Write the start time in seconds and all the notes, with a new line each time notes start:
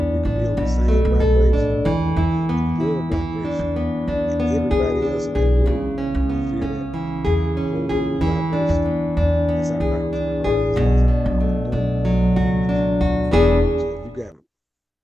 Already playing: E2 E3 B3 D4 G#4
0.25 A1 D4
0.57 B1 B2
0.88 A3
1.05 B1
1.20 B1 A4
1.53 A1 D4
1.85 E2 E3
2.16 E2 E4
2.49 B3
2.80 E4
3.11 E2 E3
3.45 D4
3.59 E2
3.76 B3
4.07 E2 D4
4.40 B3
4.71 D2 G#4
5.02 D4
5.35 B1 G#4
5.66 C#2 C#3
5.98 C#4
6.15 C#2
6.30 B3
6.62 C#2 C#4
6.94 E3
7.25 E2 G#4
7.57 C#4
7.89 D2 G#4
8.21 E2 E3
8.53 D4
8.69 E2
8.86 B3
9.17 E2 D4
9.49 B3
9.80 C#2 G#4
10.13 D4
10.44 A1 G#4
10.76 B1 B2
11.08 D4
11.26 B1
11.40 A3
11.72 B1 D4
12.05 F#3
12.36 C#2 F#4
12.69 D4
13.01 D2 F#4
13.31 E1 E3 B3 D4 G#4